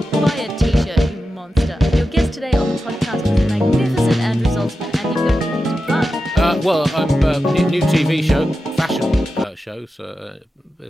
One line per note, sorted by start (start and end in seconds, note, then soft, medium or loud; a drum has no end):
0.02 ride medium
0.12 0.25 D#3 medium
0.12 0.29 D#3 loud
0.12 0.29 G3 medium
0.12 0.25 A3 medium
0.12 0.29 A3 medium
0.12 0.24 D4 medium
0.12 0.30 D4 loud
0.12 0.24 G4 medium
0.12 hi-hat pedal medium
0.12 ride loud
0.25 muted clean electric guitar stroke soft
0.25 snare loud
0.37 0.44 A3 soft
0.37 0.44 D4 soft
0.37 muted clean electric guitar stroke soft
0.37 hi-hat pedal medium
0.37 ride medium
0.48 0.61 A3 soft
0.48 0.61 D4 soft
0.48 0.61 G4 medium
0.48 ride medium
0.61 0.70 D#2 loud
0.61 0.70 D#3 loud
0.61 0.70 G3 medium
0.61 0.69 A#3 loud
0.61 0.70 A#3 medium
0.61 0.69 C#4 loud
0.61 0.69 D#4 loud
0.61 kick medium
0.61 snare medium
0.73 0.82 D#2 loud
0.73 0.82 D#3 loud
0.73 0.82 G3 loud
0.73 0.81 A#3 loud
0.73 0.82 A#3 loud
0.73 0.81 C#4 loud
0.73 0.81 D#4 loud
0.73 kick loud
0.73 snare medium
0.96 1.06 D#2 loud
0.96 1.05 D#3 medium
0.96 1.05 G3 medium
0.96 1.05 A#3 loud
0.96 1.04 C#4 loud
0.96 1.04 D#4 medium
0.96 kick loud
0.96 snare loud
1.57 1.66 D#2 loud
1.57 1.65 D#3 medium
1.57 1.65 G3 loud
1.57 1.65 A#3 medium
1.57 1.65 C#4 medium
1.57 1.65 D#4 medium
1.57 kick loud
1.57 snare loud
1.81 1.90 D#2 medium
1.81 1.89 D#3 medium
1.81 1.89 G3 medium
1.81 1.89 A#3 loud
1.81 1.89 C#4 loud
1.81 1.89 D#4 loud
1.81 kick loud
1.81 snare loud
1.92 2.02 D#2 loud
1.92 2.01 D#3 loud
1.92 2.00 G3 loud
1.92 2.00 A#3 loud
1.92 2.01 A#3 loud
1.92 2.01 C#4 loud
1.92 2.01 D#4 loud
1.92 kick loud
1.92 snare medium
2.17 2.26 D#2 medium
2.17 2.25 D#3 loud
2.17 2.25 G3 medium
2.17 2.24 A#3 loud
2.17 2.25 A#3 loud
2.17 2.24 C#4 loud
2.17 2.25 D#4 loud
2.17 kick medium
2.17 snare loud
2.52 2.67 D#3 medium
2.52 2.77 D#3 medium
2.52 2.77 F#3 medium
2.52 2.68 A#3 medium
2.52 2.77 A#3 medium
2.52 2.68 C#4 medium
2.52 2.77 C#4 loud
2.52 2.68 F#4 medium
2.52 kick loud
2.52 crash loud
2.77 muted clean electric guitar stroke soft
2.77 hi-hat pedal medium
2.77 ride medium
2.88 3.00 A#3 soft
2.88 2.96 A#3 soft
2.88 3.00 C#4 medium
2.88 2.95 D#4 soft
2.88 3.00 F#4 medium
2.88 snare soft
2.88 ride medium
3.00 muted clean electric guitar stroke soft
3.00 snare loud
3.00 hi-hat pedal medium
3.00 ride medium
3.13 3.21 D#3 medium
3.13 3.24 D#3 medium
3.13 3.21 F#3 medium
3.13 3.21 A#3 medium
3.13 3.25 A#3 medium
3.13 3.21 C4 medium
3.13 3.25 C#4 medium
3.13 3.25 F#4 medium
3.24 3.70 G#2 medium
3.24 3.48 D#3 medium
3.24 3.48 F#3 medium
3.24 3.48 A#3 medium
3.24 3.48 C#4 medium
3.24 muted clean electric guitar stroke soft
3.24 hi-hat pedal medium
3.24 ride medium
3.37 muted clean electric guitar stroke soft
3.37 kick medium
3.37 snare soft
3.37 ride medium
3.49 hi-hat pedal medium
3.49 ride medium
3.60 3.84 D#3 medium
3.60 3.84 F#3 medium
3.60 3.84 A#3 medium
3.60 3.85 D#4 loud
3.60 muted clean electric guitar stroke soft
3.73 3.96 C3 medium
3.73 3.85 D#3 medium
3.73 3.85 A#3 medium
3.73 3.84 C#4 medium
3.73 3.84 F#4 medium
3.73 hi-hat pedal medium
3.73 ride medium
3.85 muted clean electric guitar stroke soft
3.85 ride medium
3.96 4.66 A#2 medium
3.96 4.11 D#3 medium
3.96 4.13 D#3 medium
3.96 4.13 F#3 medium
3.96 4.11 A#3 medium
3.96 4.13 A#3 medium
3.96 4.12 C#4 medium
3.96 4.13 D#4 medium
3.96 4.12 F#4 medium
3.96 hi-hat pedal medium
3.96 ride medium
4.11 snare loud
4.20 4.27 A#3 soft
4.20 4.27 D#4 soft
4.20 muted clean electric guitar stroke soft
4.20 hi-hat pedal medium
4.20 ride medium
4.33 muted clean electric guitar stroke soft
4.33 ride medium
4.44 4.59 E3 medium
4.44 4.68 E3 medium
4.44 4.69 G#3 medium
4.44 4.60 B3 medium
4.44 4.69 B3 medium
4.44 4.69 D#4 medium
4.44 4.60 D#4 medium
4.44 4.60 G#4 medium
4.44 kick loud
4.44 hi-hat pedal medium
4.44 ride medium
4.58 snare soft
4.69 muted clean electric guitar stroke soft
4.69 hi-hat pedal medium
4.69 ride medium
4.80 4.87 B3 soft
4.80 4.91 B3 soft
4.80 4.91 D#4 medium
4.80 4.87 E4 soft
4.80 4.91 G#4 medium
4.80 snare soft
4.80 ride medium
4.92 muted clean electric guitar stroke soft
4.92 snare loud
4.92 hi-hat pedal medium
4.92 ride medium
5.04 5.12 E3 medium
5.04 5.15 E3 medium
5.04 5.13 G#3 medium
5.04 5.13 B3 medium
5.04 5.16 B3 medium
5.04 5.16 D#4 medium
5.04 5.13 E4 medium
5.04 5.16 G#4 medium
5.16 5.40 E3 medium
5.16 5.40 G#3 medium
5.16 5.40 B3 medium
5.16 5.40 E4 loud
5.16 5.39 C#5 medium
5.16 muted clean electric guitar stroke soft
5.16 hi-hat pedal medium
5.16 ride medium
5.29 muted clean electric guitar stroke soft
5.29 kick medium
5.29 snare soft
5.29 ride medium
5.40 5.53 E3 medium
5.40 5.53 A#3 medium
5.40 5.53 C#4 medium
5.40 5.52 G#4 medium
5.40 5.63 D#5 medium
5.40 hi-hat pedal medium
5.40 ride medium
5.52 5.76 E3 loud
5.52 5.76 G#3 medium
5.52 5.76 A#3 loud
5.52 5.76 C#4 loud
5.52 muted clean electric guitar stroke soft
5.65 5.77 E3 medium
5.65 5.77 A#3 medium
5.65 5.76 C#4 medium
5.65 5.76 G#4 medium
5.65 5.87 E5 medium
5.65 hi-hat pedal medium
5.65 ride medium
5.77 muted clean electric guitar stroke soft
5.77 ride medium
5.88 6.04 E3 medium
5.88 6.05 G#3 medium
5.88 6.05 A#3 medium
5.88 6.04 A#3 medium
5.88 6.05 C#4 loud
5.88 6.04 C#4 medium
5.88 6.04 G#4 loud
5.88 6.11 F#5 medium
5.88 hi-hat pedal medium
5.88 ride medium
6.02 snare loud
6.13 6.19 A#3 soft
6.13 6.19 D#4 soft
6.13 6.36 A#5 medium
6.13 muted clean electric guitar stroke soft
6.13 hi-hat pedal medium
6.13 ride medium
6.25 muted clean electric guitar stroke soft
6.25 snare soft
6.25 ride medium
6.37 6.60 F#3 loud
6.37 6.52 F#3 medium
6.37 6.61 G#3 medium
6.37 6.61 C#4 medium
6.37 6.52 C#4 medium
6.37 6.61 D#4 loud
6.37 6.52 D#4 medium
6.37 6.52 G#4 medium
6.37 kick loud
6.37 hi-hat pedal medium
6.37 ride medium
6.50 snare soft
6.61 muted clean electric guitar stroke soft
6.61 snare soft
6.61 hi-hat pedal medium
6.61 ride medium
6.73 6.79 C#4 soft
6.73 6.84 C#4 soft
6.73 6.84 D#4 medium
6.73 6.79 F#4 soft
6.73 6.84 G#4 medium
6.73 ride medium
6.85 muted clean electric guitar stroke soft
6.85 snare loud
6.85 hi-hat pedal medium
6.85 ride medium
6.97 7.05 F#3 medium
6.97 7.08 F#3 medium
6.97 7.05 G#3 medium
6.97 7.08 C#4 medium
6.97 7.05 C#4 medium
6.97 7.08 D#4 medium
6.97 7.06 D#4 medium
6.97 7.09 G#4 medium
7.09 7.54 C#3 medium
7.09 7.33 F#3 medium
7.09 7.33 G#3 medium
7.09 7.33 C#4 medium
7.09 7.33 D#4 medium
7.09 muted clean electric guitar stroke soft
7.09 hi-hat pedal medium
7.09 ride medium
7.22 muted clean electric guitar stroke soft
7.22 kick medium
7.22 ride medium
7.33 hi-hat pedal medium
7.33 ride medium
7.45 7.68 F#3 medium
7.45 7.68 G#3 medium
7.45 7.69 C#4 medium
7.45 7.69 F#4 medium
7.45 muted clean electric guitar stroke soft
7.45 snare soft
7.57 7.81 F3 medium
7.57 7.70 F#3 medium
7.57 7.70 C#4 medium
7.57 7.70 D#4 medium
7.57 7.70 G#4 medium
7.57 hi-hat pedal medium
7.57 ride medium
7.69 muted clean electric guitar stroke soft
7.69 ride medium
7.81 8.50 D#3 medium
7.81 7.96 F#3 medium
7.81 7.97 F#3 medium
7.81 7.97 G#3 medium
7.81 7.96 C#4 medium
7.81 7.97 C#4 medium
7.81 7.97 D#4 medium
7.81 7.96 D#4 medium
7.81 7.96 G#4 medium
7.81 hi-hat pedal medium
7.81 ride medium
7.94 snare loud
8.05 8.11 C#4 soft
8.05 8.11 D#4 soft
8.05 muted clean electric guitar stroke soft
8.05 hi-hat pedal medium
8.05 ride medium
8.18 muted clean electric guitar stroke soft
8.18 ride medium
8.29 8.53 F#3 medium
8.29 8.44 F#3 medium
8.29 8.53 A3 medium
8.29 8.53 C4 medium
8.29 8.44 C4 medium
8.29 8.53 D#4 medium
8.29 8.44 D#4 medium
8.29 8.44 A4 medium
8.29 kick loud
8.29 hi-hat pedal medium
8.29 ride medium
8.53 muted clean electric guitar stroke soft
8.53 hi-hat pedal medium
8.53 ride medium
8.65 8.71 C4 soft
8.65 8.77 C4 soft
8.65 8.71 D#4 soft
8.65 8.77 D#4 medium
8.65 8.77 A4 medium
8.65 ride medium
8.77 muted clean electric guitar stroke soft
8.77 snare loud
8.77 hi-hat pedal medium
8.77 ride medium
8.89 8.97 F#3 medium
8.89 9.00 F#3 medium
8.89 8.97 A3 medium
8.89 8.97 C4 medium
8.89 9.00 C4 medium
8.89 8.97 D#4 medium
8.89 9.01 D#4 medium
8.89 9.01 A4 medium
9.00 9.24 F#3 medium
9.00 9.24 A3 medium
9.00 9.25 C4 medium
9.00 9.24 D#4 medium
9.00 muted clean electric guitar stroke soft
9.00 hi-hat pedal medium
9.00 ride medium
9.13 muted clean electric guitar stroke soft
9.13 kick medium
9.13 snare soft
9.13 ride medium
9.26 hi-hat pedal medium
9.26 ride medium
9.37 9.44 F#3 medium
9.37 9.44 A3 medium
9.37 9.44 C4 medium
9.37 9.44 D#4 loud
9.37 muted clean electric guitar stroke medium
9.37 snare soft